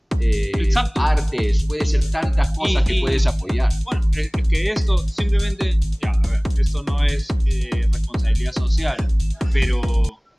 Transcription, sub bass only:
0.22 G#1
0.32 G#1
0.64 G#1
0.75 G#1
1.06 G#1
1.17 G#1
1.49 G#1
1.59 G#1
1.91 G#1
2.01 G#1
2.33 G#1
2.44 G#1
2.75 G#1
2.86 G#1
3.18 G#1
3.28 G#1
3.60 G#1
3.70 G#1
4.02 G#1
4.13 G#1
4.44 G#1
4.55 G#1
4.87 G#1
4.97 G#1
5.29 G#1
5.39 G#1
5.71 G#1
5.82 G#1
6.14 G#1
6.24 G#1
6.56 G#1
6.66 G#1
6.98 G#1
7.08 G#1
7.40 G#1
7.51 G#1
7.82 G#1
7.93 G#1
8.25 G#1
8.35 G#1
8.67 G#1
8.77 G#1
9.09 G#1
9.20 G#1
9.51 G#1
9.62 G#1
9.94 G#1
10.04 G#1

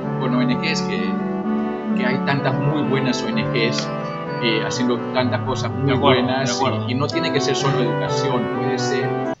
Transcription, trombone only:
0.04 F#3
0.26 F#3
0.98 D3
1.20 E3
1.45 D3
1.91 D3
2.40 F#3
2.87 E3
3.33 G3
3.55 A3
4.28 F#3
5.69 G3
6.16 B3
6.39 G3
6.65 A3
6.89 B3
7.13 A3
7.59 G3
8.55 B3
9.02 A3

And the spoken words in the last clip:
con ONGs, que, que hay tantas muy buenas ONGs eh, haciendo tantas cosas muy acuerdo, buenas y, y no tiene que ser solo educación, puede ser